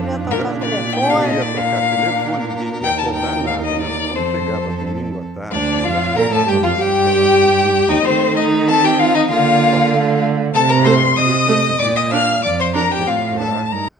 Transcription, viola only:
0.00 0.90 D4 medium
0.94 1.53 D#4 medium
1.57 2.80 D4 medium
2.83 4.13 D#4 medium
4.16 5.28 C4 medium
5.52 5.83 D4 medium
5.84 6.15 F4 medium
6.16 6.23 A#4 loud
6.31 6.46 A4 loud
6.47 6.63 G4 loud
6.63 6.70 F4 loud
6.79 7.91 G4 loud
7.89 8.04 D#4 loud
8.05 8.70 A3 medium
8.68 9.30 C4 loud
9.31 9.95 A#3 loud
9.93 10.55 A3 loud
10.85 11.00 A3 loud
11.48 11.63 A3 loud
12.12 12.26 D4 loud
12.74 12.89 D4 medium
13.06 13.14 C4 medium
13.39 13.47 D4 medium
13.70 13.89 D#4 medium

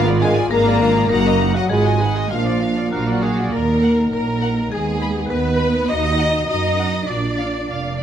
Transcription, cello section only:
0.00 0.43 G#2 medium
0.51 1.03 G#2 medium
1.10 1.63 F#2 medium
1.69 2.23 G#2 medium
2.30 2.84 A#2 medium
2.91 3.45 A#2 medium
2.91 3.49 F#3 medium
3.53 4.11 A#3 medium
4.13 4.70 A#3 medium
4.72 5.29 G#3 medium
5.30 5.87 B3 medium
5.89 6.47 D#4 medium
6.48 7.07 D#4 medium
7.09 7.97 D4 medium

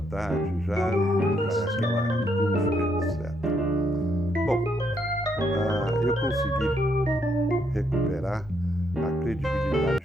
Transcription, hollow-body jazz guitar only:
0.29 0.42 D#3 medium
0.29 0.43 A#3 medium
0.29 0.43 C#4 medium
0.29 0.43 G4 medium
1.19 1.32 D#3 medium
1.19 1.32 A#3 medium
1.19 1.33 C#4 medium
1.19 1.33 G4 medium
2.53 3.10 F3 medium
2.53 3.10 G#3 medium
2.53 3.11 D4 medium
3.43 3.56 F3 medium
3.43 3.56 G#3 medium
3.43 3.57 D4 medium
3.57 4.27 F3 medium
3.57 4.27 G#3 medium
3.57 4.27 D4 medium
5.37 6.06 D#3 medium
5.37 6.07 A#3 medium
5.37 6.07 C#4 medium
5.37 6.07 G4 medium
7.92 8.05 F3 medium
7.92 8.06 G#3 medium
7.92 8.06 D4 medium
8.96 9.23 D#3 medium
8.96 9.23 A#3 medium
8.96 9.24 C#4 medium
8.96 9.24 G4 medium
9.71 9.98 D#3 medium
9.71 9.98 A#3 medium
9.71 9.98 C#4 medium
9.71 9.98 G4 medium

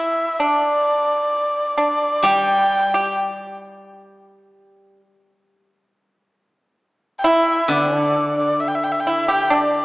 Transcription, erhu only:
0.00 0.40 E5 medium
0.39 1.78 D5 medium
1.79 2.27 D5 medium
2.26 3.17 G5 medium
7.19 7.28 G5 medium
7.27 7.73 E5 medium
7.71 8.37 D5 medium
8.38 8.62 D5 medium
8.60 8.70 E5 medium
8.68 8.77 G5 medium
8.75 8.85 E5 medium
8.84 8.94 G5 medium
8.92 9.01 E5 medium
9.00 9.11 G5 medium
9.09 9.32 E5 medium
9.30 9.55 G5 medium
9.53 9.84 D5 medium

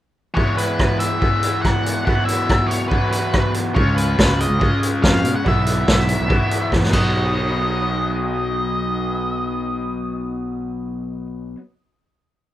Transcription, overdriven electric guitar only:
0.34 1.19 E3 medium
0.34 1.20 G#3 medium
0.34 1.21 B3 medium
0.34 1.23 E4 medium
1.20 2.04 E3 medium
1.20 2.05 G#3 medium
1.20 2.05 B3 medium
1.20 2.06 E4 medium
2.05 2.88 B2 medium
2.05 2.89 E3 medium
2.05 2.89 F#3 medium
2.05 2.91 B3 medium
2.05 2.91 E4 medium
2.89 3.73 B2 medium
2.89 3.73 E3 medium
2.89 3.74 F#3 medium
2.89 3.75 B3 medium
2.89 3.75 E4 medium
3.74 4.58 C#3 medium
3.74 4.59 G#3 medium
3.74 4.59 C#4 medium
3.74 4.60 F4 medium
4.59 5.43 C#3 medium
4.59 5.43 G#3 medium
4.59 5.44 C#4 medium
4.59 5.44 F4 medium
5.44 6.26 B2 medium
5.44 6.27 E3 medium
5.44 6.28 F#3 medium
5.44 6.28 B3 medium
5.44 6.29 E4 medium
6.27 6.89 B2 medium
6.27 6.90 E3 medium
6.27 6.91 F#3 medium
6.27 6.92 B3 medium
6.27 6.93 E4 medium
6.90 11.55 B2 medium
6.90 11.56 F#3 medium
6.90 11.58 B3 medium
6.90 11.59 D#4 medium

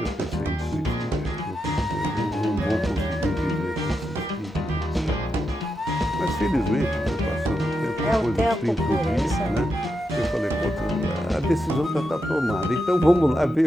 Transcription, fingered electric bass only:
0.33 0.44 D#2 medium
0.46 0.68 D#2 medium
0.73 0.83 D#3 medium
0.85 1.07 A#2 loud
1.78 1.89 G#2 medium
1.91 muted fingered electric bass stroke soft
2.05 2.15 D3 medium
2.17 2.29 A#2 loud
2.31 2.42 G#2 medium
2.58 2.90 F2 medium
2.96 3.18 D#2 loud
3.23 3.35 G2 medium
3.37 3.59 D#3 medium
4.55 4.67 D#2 loud
4.70 4.91 D#2 loud
4.95 5.09 D#3 loud
5.08 5.30 A#1 medium
6.01 6.12 G#1 medium
6.28 6.38 D2 medium
6.41 6.52 A#1 medium
6.55 6.65 G#1 medium
6.80 7.13 D2 medium
7.19 7.41 D#2 loud
7.46 7.57 G2 medium
7.60 7.82 D#3 medium
8.78 8.90 D#2 loud
8.92 9.14 D#2 medium
9.17 9.32 D#3 medium
9.30 9.53 A#1 medium
10.24 10.34 G#1 medium
10.51 10.61 D2 medium
10.64 10.75 A#1 medium
10.78 10.88 G#1 medium
11.04 11.36 F2 medium
11.43 11.65 D#2 loud
11.69 11.81 G2 medium
11.84 12.05 D#3 medium
13.03 13.14 D#2 loud
13.16 13.38 D#2 medium
13.43 13.55 D#3 loud

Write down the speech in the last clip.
eu pensei em suicídio. Eu vou dizer, não, não vou conseguir viver com esse estigma, etc. Mas felizmente foi passando o tempo, É, o depois tempo dos 30 cura, é dias, né? Eu falei, pô, a decisão já está tomada, então vamos lá ver